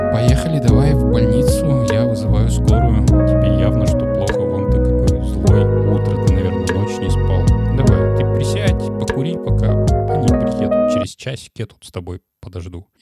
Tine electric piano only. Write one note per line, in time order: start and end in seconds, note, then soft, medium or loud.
0.00 0.70 A#3 medium
0.00 0.65 B3 medium
0.00 0.70 F#4 medium
0.00 0.71 D#5 loud
0.00 0.70 F5 loud
0.65 3.04 G#3 medium
0.65 3.03 B3 medium
0.71 3.05 D#4 soft
0.71 3.07 C#5 medium
3.04 5.42 B2 medium
3.04 5.43 G#3 medium
3.10 5.45 D#4 medium
3.10 3.17 C5 medium
3.20 5.50 C#5 medium
5.44 7.82 G#3 medium
5.44 7.84 F#4 medium
5.50 7.85 A#4 medium
5.50 7.87 B4 medium
7.84 10.22 G#3 medium
7.84 9.44 F#4 medium
7.89 9.46 A#4 medium
7.89 9.47 C#5 medium
9.69 9.88 F#4 medium
9.69 9.88 D#5 medium
9.89 10.08 G#4 medium
9.89 10.07 F5 medium
10.09 10.47 A#4 soft
10.09 10.47 F#5 medium
10.25 11.03 G#3 medium
10.25 11.03 B3 medium
10.31 11.03 C#5 medium
10.31 11.03 D#5 medium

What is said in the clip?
Поехали, давай в больницу, я вызываю скорую. Тебе явно, что плохо, вон ты какой злой. Утро ты, наверное, ночь не спал. Давай, ты присядь, покури, пока они приедут. Через часик я тут с тобой подожду.